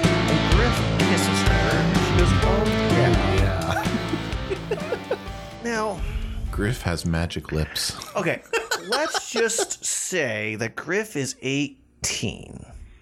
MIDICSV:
0, 0, Header, 1, 5, 480
1, 0, Start_track
1, 0, Key_signature, 0, "minor"
1, 0, Tempo, 475059
1, 1484, Time_signature, 4, 2, 24, 8
1, 10295, End_track
2, 0, Start_track
2, 0, Title_t, "Oud"
2, 0, Program_c, 0, 24
2, 0, Note_on_c, 0, 64, 78
2, 0, Note_on_c, 0, 76, 67
2, 723, Note_off_c, 0, 76, 0
2, 738, Note_off_c, 0, 64, 0
2, 1480, Note_on_c, 0, 67, 106
2, 1490, Note_on_c, 0, 55, 66
2, 2404, Note_off_c, 0, 67, 0
2, 2405, Note_off_c, 0, 55, 0
2, 2453, Note_on_c, 0, 69, 113
2, 2461, Note_on_c, 0, 57, 85
2, 2901, Note_off_c, 0, 57, 0
2, 2934, Note_on_c, 0, 65, 87
2, 2938, Note_on_c, 0, 77, 71
2, 2944, Note_off_c, 0, 69, 0
2, 3155, Note_off_c, 0, 77, 0
2, 3178, Note_off_c, 0, 65, 0
2, 3182, Note_on_c, 0, 64, 88
2, 3185, Note_on_c, 0, 76, 56
2, 5054, Note_off_c, 0, 64, 0
2, 5054, Note_off_c, 0, 76, 0
2, 5314, Note_on_c, 0, 67, 112
2, 5321, Note_on_c, 0, 55, 82
2, 5999, Note_off_c, 0, 67, 0
2, 6003, Note_off_c, 0, 55, 0
2, 6032, Note_on_c, 0, 69, 113
2, 6045, Note_on_c, 0, 57, 83
2, 6492, Note_off_c, 0, 57, 0
2, 6533, Note_off_c, 0, 69, 0
2, 6540, Note_on_c, 0, 55, 83
2, 6546, Note_on_c, 0, 67, 94
2, 6980, Note_off_c, 0, 55, 0
2, 7028, Note_off_c, 0, 67, 0
2, 7032, Note_on_c, 0, 57, 90
2, 7034, Note_on_c, 0, 69, 86
2, 8416, Note_off_c, 0, 69, 0
2, 8417, Note_off_c, 0, 57, 0
2, 10295, End_track
3, 0, Start_track
3, 0, Title_t, "Distorted electric guitar"
3, 0, Program_c, 1, 30
3, 36, Note_on_c, 1, 45, 89
3, 42, Note_on_c, 1, 52, 95
3, 46, Note_on_c, 1, 57, 99
3, 511, Note_off_c, 1, 45, 0
3, 515, Note_off_c, 1, 52, 0
3, 515, Note_on_c, 1, 48, 90
3, 518, Note_off_c, 1, 57, 0
3, 526, Note_on_c, 1, 55, 101
3, 533, Note_on_c, 1, 60, 97
3, 752, Note_off_c, 1, 48, 0
3, 756, Note_off_c, 1, 55, 0
3, 761, Note_off_c, 1, 60, 0
3, 761, Note_on_c, 1, 45, 58
3, 761, Note_on_c, 1, 52, 76
3, 954, Note_off_c, 1, 45, 0
3, 954, Note_off_c, 1, 52, 0
3, 1003, Note_on_c, 1, 55, 92
3, 1005, Note_on_c, 1, 62, 107
3, 1017, Note_on_c, 1, 67, 111
3, 1476, Note_off_c, 1, 55, 0
3, 1478, Note_off_c, 1, 62, 0
3, 1484, Note_off_c, 1, 67, 0
3, 1487, Note_on_c, 1, 45, 88
3, 1501, Note_on_c, 1, 52, 90
3, 1509, Note_on_c, 1, 57, 101
3, 1709, Note_off_c, 1, 45, 0
3, 1715, Note_off_c, 1, 52, 0
3, 1721, Note_on_c, 1, 45, 59
3, 1727, Note_on_c, 1, 52, 69
3, 1730, Note_off_c, 1, 57, 0
3, 1915, Note_off_c, 1, 45, 0
3, 1918, Note_off_c, 1, 52, 0
3, 1967, Note_on_c, 1, 43, 106
3, 1973, Note_on_c, 1, 50, 114
3, 1981, Note_on_c, 1, 55, 116
3, 2192, Note_off_c, 1, 50, 0
3, 2194, Note_off_c, 1, 55, 0
3, 2196, Note_on_c, 1, 48, 87
3, 2199, Note_off_c, 1, 43, 0
3, 2207, Note_on_c, 1, 55, 103
3, 2214, Note_on_c, 1, 60, 105
3, 2433, Note_off_c, 1, 48, 0
3, 2438, Note_on_c, 1, 45, 62
3, 2439, Note_off_c, 1, 55, 0
3, 2443, Note_off_c, 1, 60, 0
3, 2444, Note_on_c, 1, 52, 72
3, 2634, Note_off_c, 1, 45, 0
3, 2637, Note_off_c, 1, 52, 0
3, 2679, Note_on_c, 1, 45, 99
3, 2687, Note_on_c, 1, 52, 105
3, 2695, Note_on_c, 1, 57, 97
3, 2915, Note_off_c, 1, 45, 0
3, 2919, Note_off_c, 1, 52, 0
3, 2923, Note_off_c, 1, 57, 0
3, 2931, Note_on_c, 1, 53, 93
3, 2944, Note_on_c, 1, 60, 115
3, 2945, Note_on_c, 1, 65, 119
3, 3157, Note_off_c, 1, 60, 0
3, 3161, Note_off_c, 1, 53, 0
3, 3161, Note_on_c, 1, 55, 88
3, 3162, Note_off_c, 1, 65, 0
3, 3166, Note_on_c, 1, 62, 108
3, 3179, Note_on_c, 1, 67, 101
3, 3396, Note_off_c, 1, 55, 0
3, 3399, Note_off_c, 1, 62, 0
3, 3406, Note_off_c, 1, 67, 0
3, 3876, Note_on_c, 1, 45, 96
3, 3882, Note_on_c, 1, 52, 102
3, 3890, Note_on_c, 1, 57, 104
3, 4354, Note_off_c, 1, 45, 0
3, 4357, Note_off_c, 1, 52, 0
3, 4361, Note_off_c, 1, 57, 0
3, 4362, Note_on_c, 1, 48, 87
3, 4369, Note_on_c, 1, 55, 107
3, 4375, Note_on_c, 1, 60, 103
3, 4597, Note_off_c, 1, 48, 0
3, 4601, Note_off_c, 1, 55, 0
3, 4604, Note_off_c, 1, 60, 0
3, 4604, Note_on_c, 1, 45, 58
3, 4609, Note_on_c, 1, 52, 66
3, 4797, Note_off_c, 1, 45, 0
3, 4800, Note_off_c, 1, 52, 0
3, 4837, Note_on_c, 1, 55, 90
3, 4844, Note_on_c, 1, 62, 105
3, 4848, Note_on_c, 1, 67, 105
3, 5315, Note_off_c, 1, 55, 0
3, 5318, Note_off_c, 1, 62, 0
3, 5320, Note_off_c, 1, 67, 0
3, 5321, Note_on_c, 1, 45, 96
3, 5330, Note_on_c, 1, 52, 96
3, 5334, Note_on_c, 1, 57, 108
3, 5556, Note_off_c, 1, 45, 0
3, 5561, Note_off_c, 1, 52, 0
3, 5563, Note_off_c, 1, 57, 0
3, 5576, Note_on_c, 1, 45, 64
3, 5579, Note_on_c, 1, 52, 72
3, 5763, Note_off_c, 1, 45, 0
3, 5764, Note_off_c, 1, 52, 0
3, 5808, Note_on_c, 1, 43, 104
3, 5814, Note_on_c, 1, 50, 109
3, 5819, Note_on_c, 1, 55, 103
3, 6033, Note_off_c, 1, 55, 0
3, 6035, Note_off_c, 1, 50, 0
3, 6039, Note_on_c, 1, 48, 92
3, 6040, Note_off_c, 1, 43, 0
3, 6045, Note_on_c, 1, 55, 91
3, 6058, Note_on_c, 1, 60, 110
3, 6275, Note_off_c, 1, 48, 0
3, 6278, Note_off_c, 1, 55, 0
3, 6285, Note_off_c, 1, 60, 0
3, 6288, Note_on_c, 1, 45, 66
3, 6292, Note_on_c, 1, 52, 75
3, 6479, Note_off_c, 1, 45, 0
3, 6481, Note_off_c, 1, 52, 0
3, 6523, Note_on_c, 1, 45, 92
3, 6535, Note_on_c, 1, 52, 91
3, 6540, Note_on_c, 1, 57, 101
3, 6757, Note_off_c, 1, 45, 0
3, 6763, Note_off_c, 1, 52, 0
3, 6766, Note_off_c, 1, 57, 0
3, 6766, Note_on_c, 1, 53, 98
3, 6770, Note_on_c, 1, 60, 109
3, 6776, Note_on_c, 1, 65, 119
3, 6998, Note_off_c, 1, 53, 0
3, 6998, Note_off_c, 1, 60, 0
3, 7002, Note_on_c, 1, 55, 102
3, 7003, Note_off_c, 1, 65, 0
3, 7009, Note_on_c, 1, 62, 105
3, 7017, Note_on_c, 1, 67, 96
3, 7236, Note_off_c, 1, 55, 0
3, 7240, Note_off_c, 1, 62, 0
3, 7243, Note_off_c, 1, 67, 0
3, 7727, Note_on_c, 1, 45, 99
3, 7738, Note_on_c, 1, 52, 114
3, 7746, Note_on_c, 1, 57, 104
3, 7958, Note_off_c, 1, 45, 0
3, 7964, Note_off_c, 1, 52, 0
3, 7968, Note_off_c, 1, 57, 0
3, 7972, Note_on_c, 1, 50, 84
3, 7982, Note_on_c, 1, 57, 102
3, 7988, Note_on_c, 1, 62, 110
3, 8440, Note_off_c, 1, 50, 0
3, 8445, Note_on_c, 1, 47, 85
3, 8446, Note_off_c, 1, 57, 0
3, 8448, Note_off_c, 1, 62, 0
3, 8455, Note_on_c, 1, 54, 94
3, 8464, Note_on_c, 1, 59, 89
3, 8668, Note_off_c, 1, 47, 0
3, 8672, Note_on_c, 1, 45, 100
3, 8675, Note_off_c, 1, 54, 0
3, 8679, Note_off_c, 1, 59, 0
3, 8679, Note_on_c, 1, 52, 98
3, 8683, Note_on_c, 1, 57, 108
3, 9150, Note_off_c, 1, 45, 0
3, 9154, Note_off_c, 1, 52, 0
3, 9156, Note_off_c, 1, 57, 0
3, 10295, End_track
4, 0, Start_track
4, 0, Title_t, "Fingered electric bass"
4, 0, Program_c, 2, 33
4, 34, Note_on_c, 2, 33, 93
4, 484, Note_off_c, 2, 33, 0
4, 525, Note_on_c, 2, 36, 98
4, 747, Note_off_c, 2, 36, 0
4, 761, Note_on_c, 2, 33, 82
4, 986, Note_off_c, 2, 33, 0
4, 1000, Note_on_c, 2, 43, 100
4, 1449, Note_off_c, 2, 43, 0
4, 1484, Note_on_c, 2, 33, 88
4, 1707, Note_off_c, 2, 33, 0
4, 1724, Note_on_c, 2, 33, 79
4, 1948, Note_off_c, 2, 33, 0
4, 1965, Note_on_c, 2, 31, 97
4, 2188, Note_off_c, 2, 31, 0
4, 2213, Note_on_c, 2, 36, 95
4, 2433, Note_off_c, 2, 36, 0
4, 2451, Note_on_c, 2, 33, 81
4, 2672, Note_off_c, 2, 33, 0
4, 2679, Note_on_c, 2, 33, 96
4, 2906, Note_off_c, 2, 33, 0
4, 2919, Note_on_c, 2, 41, 106
4, 3146, Note_off_c, 2, 41, 0
4, 3171, Note_on_c, 2, 43, 100
4, 3392, Note_off_c, 2, 43, 0
4, 3890, Note_on_c, 2, 33, 112
4, 4335, Note_off_c, 2, 33, 0
4, 4368, Note_on_c, 2, 36, 88
4, 4591, Note_off_c, 2, 36, 0
4, 4598, Note_on_c, 2, 33, 82
4, 4825, Note_off_c, 2, 33, 0
4, 4839, Note_on_c, 2, 43, 91
4, 5289, Note_off_c, 2, 43, 0
4, 5332, Note_on_c, 2, 33, 85
4, 5553, Note_off_c, 2, 33, 0
4, 5570, Note_on_c, 2, 33, 82
4, 5791, Note_off_c, 2, 33, 0
4, 5811, Note_on_c, 2, 31, 111
4, 6032, Note_off_c, 2, 31, 0
4, 6045, Note_on_c, 2, 36, 110
4, 6269, Note_off_c, 2, 36, 0
4, 6289, Note_on_c, 2, 33, 81
4, 6511, Note_off_c, 2, 33, 0
4, 6535, Note_on_c, 2, 33, 104
4, 6753, Note_off_c, 2, 33, 0
4, 6783, Note_on_c, 2, 41, 100
4, 6998, Note_off_c, 2, 41, 0
4, 7014, Note_on_c, 2, 43, 109
4, 7233, Note_off_c, 2, 43, 0
4, 7739, Note_on_c, 2, 33, 102
4, 7955, Note_off_c, 2, 33, 0
4, 7971, Note_on_c, 2, 38, 101
4, 8414, Note_off_c, 2, 38, 0
4, 8448, Note_on_c, 2, 35, 106
4, 8669, Note_off_c, 2, 35, 0
4, 8688, Note_on_c, 2, 33, 94
4, 9132, Note_off_c, 2, 33, 0
4, 10295, End_track
5, 0, Start_track
5, 0, Title_t, "Drums"
5, 36, Note_on_c, 9, 51, 107
5, 48, Note_on_c, 9, 38, 127
5, 137, Note_off_c, 9, 51, 0
5, 149, Note_off_c, 9, 38, 0
5, 285, Note_on_c, 9, 51, 78
5, 386, Note_off_c, 9, 51, 0
5, 523, Note_on_c, 9, 36, 105
5, 523, Note_on_c, 9, 51, 91
5, 624, Note_off_c, 9, 36, 0
5, 624, Note_off_c, 9, 51, 0
5, 774, Note_on_c, 9, 51, 73
5, 875, Note_off_c, 9, 51, 0
5, 1007, Note_on_c, 9, 51, 110
5, 1019, Note_on_c, 9, 38, 127
5, 1108, Note_off_c, 9, 51, 0
5, 1121, Note_off_c, 9, 38, 0
5, 1241, Note_on_c, 9, 51, 73
5, 1342, Note_off_c, 9, 51, 0
5, 1475, Note_on_c, 9, 49, 99
5, 1485, Note_on_c, 9, 36, 120
5, 1576, Note_off_c, 9, 49, 0
5, 1586, Note_off_c, 9, 36, 0
5, 1726, Note_on_c, 9, 51, 85
5, 1827, Note_off_c, 9, 51, 0
5, 1966, Note_on_c, 9, 51, 105
5, 1978, Note_on_c, 9, 38, 120
5, 2067, Note_off_c, 9, 51, 0
5, 2079, Note_off_c, 9, 38, 0
5, 2211, Note_on_c, 9, 36, 118
5, 2217, Note_on_c, 9, 51, 83
5, 2312, Note_off_c, 9, 36, 0
5, 2318, Note_off_c, 9, 51, 0
5, 2345, Note_on_c, 9, 38, 35
5, 2446, Note_off_c, 9, 38, 0
5, 2447, Note_on_c, 9, 51, 101
5, 2451, Note_on_c, 9, 36, 94
5, 2548, Note_off_c, 9, 51, 0
5, 2552, Note_off_c, 9, 36, 0
5, 2688, Note_on_c, 9, 51, 70
5, 2789, Note_off_c, 9, 51, 0
5, 2928, Note_on_c, 9, 51, 105
5, 2940, Note_on_c, 9, 38, 114
5, 3029, Note_off_c, 9, 51, 0
5, 3041, Note_off_c, 9, 38, 0
5, 3167, Note_on_c, 9, 51, 85
5, 3171, Note_on_c, 9, 36, 107
5, 3268, Note_off_c, 9, 51, 0
5, 3272, Note_off_c, 9, 36, 0
5, 3414, Note_on_c, 9, 36, 107
5, 3419, Note_on_c, 9, 51, 105
5, 3515, Note_off_c, 9, 36, 0
5, 3520, Note_off_c, 9, 51, 0
5, 3653, Note_on_c, 9, 51, 90
5, 3754, Note_off_c, 9, 51, 0
5, 3891, Note_on_c, 9, 51, 112
5, 3903, Note_on_c, 9, 38, 123
5, 3992, Note_off_c, 9, 51, 0
5, 4004, Note_off_c, 9, 38, 0
5, 4127, Note_on_c, 9, 51, 76
5, 4228, Note_off_c, 9, 51, 0
5, 4268, Note_on_c, 9, 38, 33
5, 4369, Note_off_c, 9, 38, 0
5, 4370, Note_on_c, 9, 36, 104
5, 4373, Note_on_c, 9, 51, 99
5, 4471, Note_off_c, 9, 36, 0
5, 4474, Note_off_c, 9, 51, 0
5, 4606, Note_on_c, 9, 51, 68
5, 4707, Note_off_c, 9, 51, 0
5, 4850, Note_on_c, 9, 51, 103
5, 4862, Note_on_c, 9, 38, 127
5, 4951, Note_off_c, 9, 51, 0
5, 4963, Note_off_c, 9, 38, 0
5, 5091, Note_on_c, 9, 51, 72
5, 5192, Note_off_c, 9, 51, 0
5, 5330, Note_on_c, 9, 36, 108
5, 5334, Note_on_c, 9, 57, 110
5, 5431, Note_off_c, 9, 36, 0
5, 5435, Note_off_c, 9, 57, 0
5, 5567, Note_on_c, 9, 51, 80
5, 5668, Note_off_c, 9, 51, 0
5, 5808, Note_on_c, 9, 51, 104
5, 5820, Note_on_c, 9, 38, 127
5, 5909, Note_off_c, 9, 51, 0
5, 5921, Note_off_c, 9, 38, 0
5, 6042, Note_on_c, 9, 51, 82
5, 6047, Note_on_c, 9, 36, 121
5, 6143, Note_off_c, 9, 51, 0
5, 6148, Note_off_c, 9, 36, 0
5, 6283, Note_on_c, 9, 51, 107
5, 6289, Note_on_c, 9, 36, 101
5, 6384, Note_off_c, 9, 51, 0
5, 6390, Note_off_c, 9, 36, 0
5, 6527, Note_on_c, 9, 51, 81
5, 6628, Note_off_c, 9, 51, 0
5, 6761, Note_on_c, 9, 51, 113
5, 6774, Note_on_c, 9, 38, 123
5, 6862, Note_off_c, 9, 51, 0
5, 6875, Note_off_c, 9, 38, 0
5, 7006, Note_on_c, 9, 51, 81
5, 7010, Note_on_c, 9, 36, 103
5, 7107, Note_off_c, 9, 51, 0
5, 7111, Note_off_c, 9, 36, 0
5, 7247, Note_on_c, 9, 51, 107
5, 7252, Note_on_c, 9, 36, 99
5, 7348, Note_off_c, 9, 51, 0
5, 7353, Note_off_c, 9, 36, 0
5, 7485, Note_on_c, 9, 51, 88
5, 7586, Note_off_c, 9, 51, 0
5, 7718, Note_on_c, 9, 51, 119
5, 7730, Note_on_c, 9, 38, 124
5, 7819, Note_off_c, 9, 51, 0
5, 7832, Note_off_c, 9, 38, 0
5, 7968, Note_on_c, 9, 51, 91
5, 7970, Note_on_c, 9, 36, 119
5, 8069, Note_off_c, 9, 51, 0
5, 8071, Note_off_c, 9, 36, 0
5, 8103, Note_on_c, 9, 38, 30
5, 8204, Note_off_c, 9, 38, 0
5, 8226, Note_on_c, 9, 38, 68
5, 8327, Note_off_c, 9, 38, 0
5, 8335, Note_on_c, 9, 38, 57
5, 8436, Note_off_c, 9, 38, 0
5, 8460, Note_on_c, 9, 38, 71
5, 8561, Note_off_c, 9, 38, 0
5, 8580, Note_on_c, 9, 38, 73
5, 8681, Note_off_c, 9, 38, 0
5, 8693, Note_on_c, 9, 38, 90
5, 8794, Note_off_c, 9, 38, 0
5, 8814, Note_on_c, 9, 38, 83
5, 8915, Note_off_c, 9, 38, 0
5, 8933, Note_on_c, 9, 38, 92
5, 9034, Note_off_c, 9, 38, 0
5, 9045, Note_on_c, 9, 38, 102
5, 9146, Note_off_c, 9, 38, 0
5, 10295, End_track
0, 0, End_of_file